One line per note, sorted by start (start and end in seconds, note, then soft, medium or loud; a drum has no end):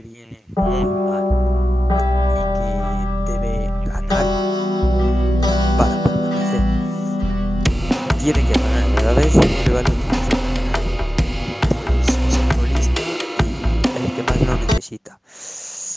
0.57 0.82 E1 medium
0.57 1.86 G3 medium
0.61 1.88 E4 medium
0.65 1.90 F#4 medium
1.29 2.33 B1 loud
1.90 4.07 G3 medium
1.90 4.09 E4 medium
1.98 4.11 G4 medium
2.37 3.89 E1 medium
3.93 4.11 D1 medium
4.11 4.35 E1 medium
4.11 7.63 E3 medium
4.11 5.39 G3 medium
4.11 7.63 G3 medium
4.11 7.63 B3 medium
4.11 5.41 E4 medium
4.11 5.88 F#4 medium
4.18 5.43 F#4 medium
4.81 5.86 B1 loud
5.43 7.60 G3 medium
5.47 7.62 E4 medium
5.47 7.64 F#4 medium
6.57 6.75 A1 medium
7.21 7.61 E1 loud
7.65 7.88 E1 medium
7.65 kick loud
7.65 ride medium
7.65 darbuka tek soft
7.91 snare soft
8.10 kick loud
8.10 ride medium
8.10 darbuka tek medium
8.34 9.39 B1 loud
8.34 ride soft
8.34 darbuka tek soft
8.53 snare loud
8.53 ride medium
8.53 darbuka tek soft
8.97 ride medium
8.97 darbuka tek medium
9.22 ride soft
9.22 darbuka tek soft
9.42 10.94 E1 medium
9.42 ride medium
9.42 darbuka tek soft
9.66 kick medium
9.85 kick medium
9.85 ride medium
9.85 darbuka tek medium
10.10 snare soft
10.10 darbuka tek soft
10.30 snare loud
10.30 ride medium
10.30 darbuka tek soft
10.55 ride soft
10.74 ride medium
10.74 darbuka tek medium
10.99 11.17 D1 medium
10.99 darbuka tek soft
11.18 11.40 E1 medium
11.18 kick loud
11.18 ride medium
11.18 darbuka tek soft
11.62 kick medium
11.62 ride medium
11.62 darbuka tek medium
11.87 12.92 B1 loud
11.87 darbuka tek medium
12.08 snare loud
12.08 ride medium
12.08 darbuka tek soft
12.33 snare soft
12.50 kick medium
12.50 ride medium
12.50 darbuka tek medium
12.75 ride soft
12.75 darbuka tek soft
12.96 ride medium
12.96 darbuka tek soft
13.20 ride soft
13.39 kick medium
13.39 ride medium
13.39 darbuka tek medium
13.64 13.81 A1 medium
13.64 darbuka tek soft
13.84 snare medium
13.84 ride medium
13.84 darbuka tek soft
14.28 14.67 E1 loud
14.28 ride medium
14.28 darbuka tek medium
14.52 darbuka tek medium
14.69 14.78 F#1 medium
14.69 14.78 A3 medium
14.69 kick medium
14.69 ride medium
14.69 darbuka tek soft
14.73 14.78 E4 medium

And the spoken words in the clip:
viene muy mal y que debe ganar para permanecer. Tiene que ganar, a la vez no le vale otra cosa que ganar, pues es el colista y el que más lo necesita.